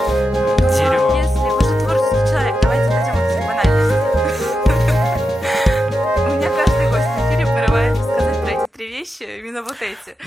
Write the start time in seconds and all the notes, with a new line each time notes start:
Already playing: G#3
0.07 C2 G#4 C5, snare
0.32 G#3 C4 F4 G#4 C5, snare
0.46 snare
0.57 F2 G#4 C5, kick
0.71 snare
0.84 G#3 C4 F4 G#4 C5, snare
0.97 snare
1.09 C2, snare
1.22 snare
1.34 G#3 C4 F4 G#4 C5, snare
1.49 snare
1.59 G#1 D#4 A#4, kick
1.85 C4 D#4 G#4 C5, snare
2.00 A#4 C#5
2.11 G#1 G#4 C5, snare
2.25 snare
2.35 C4 D#4 G#4 A#4 C5, snare
2.41 G4
2.51 G#4 C5
2.62 A#1 A#4 C#5, kick
2.86 C#4 F4 A#4 C#5 D#5, snare
2.90 C5
3.02 C#5 F5
3.13 F2 A#4 C#5, snare
3.29 snare
3.36 C#4 F4 A#4 C#5 F5, snare
3.62 G#1 D#4 A#4, kick
3.89 C4 D#4 G#4 C5, snare
4.02 A#4 C#5
4.13 D#2 G#4 C5, snare
4.28 snare
4.39 C4 D#4 G4 G#4 A#4 C5, snare
4.53 G#4 C5
4.63 A#1 A#4 C#5, kick
4.79 snare
4.89 C#4 F4 A#4 C5 C#5 D#5
5.02 C#5 F5, snare
5.15 F2 A#4 C#5, snare
5.28 snare
5.40 C#4 F4 A#4 C#5, snare
5.54 snare
5.66 G#1 G#4 C5, kick
5.90 C4 D#4 G#4 A#4 C5 C#5, snare
6.04 C5 D#5
6.16 F2 G#4 C#5, snare
6.29 snare
6.40 C4 D#4 G#4 C5, snare
6.67 A#1 A#4 C#5, kick
6.90 A#3 C#4 F4 A#4 D#5, snare
6.94 C5
7.06 C#5 F5
7.17 A#1 A#4 D#5, snare
7.30 snare
7.42 A#3 C#4 F4 A#4 C#5, snare
7.68 G#1 D#4 A#4, kick
7.92 G#3 C4 D#4 G#4, snare
8.05 A#4 C#5
8.18 D#2 G#4 C5, snare
8.32 snare
8.41 G#3 C4 D#4 G4 G#4 A#4, snare
8.54 G4 A#4